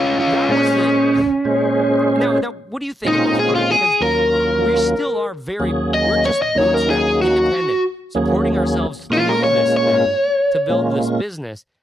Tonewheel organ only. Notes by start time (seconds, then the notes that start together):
0.49 A#2 G#3 C#4 G#4 C5
1.44 A#2 G#3 C#4 G#4 C5
3.05 A#2 G#3 C4 C#4 F4
4.00 D#2 F#3 A#3 C#4 F4
5.59 D#2 F#3 A#3 C#4 G#4
6.55 D#2 F#3 A#3 C#4 D#4
8.15 D#2 F#3 A#3 C#4 G#4
9.10 A#2 G#3 A#3 C#4 F4
10.69 A#2 G#3 A#3 C#4 F4